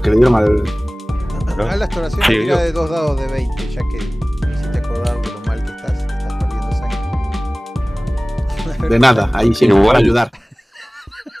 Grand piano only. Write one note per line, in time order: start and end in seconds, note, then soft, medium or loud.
0.00 0.14 D6 medium
0.16 0.25 C6 medium
0.26 0.44 D6 medium
0.46 0.65 C6 medium
0.67 0.86 D6 medium
0.88 1.07 C6 medium
1.09 1.28 D6 loud
1.30 1.48 C6 medium
1.50 1.81 A#5 medium
1.82 1.91 A5 medium
1.92 2.11 A5 loud
2.13 2.32 D6 loud
2.34 2.73 C6 medium
2.76 2.95 D6 medium
2.97 3.15 C6 medium
3.18 3.48 A#5 medium
3.50 3.58 A5 medium
3.80 4.19 C6 medium
4.22 4.40 D6 medium
4.42 4.61 G6 loud
4.63 4.82 F#6 medium
4.84 5.14 D6 loud
5.16 5.25 C6 medium
5.26 5.44 D6 medium
5.47 5.65 G6 medium
5.67 6.07 F#6 medium
6.09 6.28 G6 medium
6.30 6.49 D#6 medium
6.51 6.81 D6 medium
6.83 6.91 C6 medium
6.93 7.11 D6 medium
7.13 7.32 C6 medium
7.34 7.53 D6 medium
7.55 7.74 C6 medium
7.76 7.95 D6 loud
7.97 8.15 C6 medium
8.17 8.47 A#5 medium
8.49 8.57 A5 medium
8.59 8.78 A5 loud
8.80 8.99 D6 loud
9.01 9.40 C6 medium
9.43 9.61 D6 medium
9.63 9.82 C6 medium
9.84 10.13 A#5 medium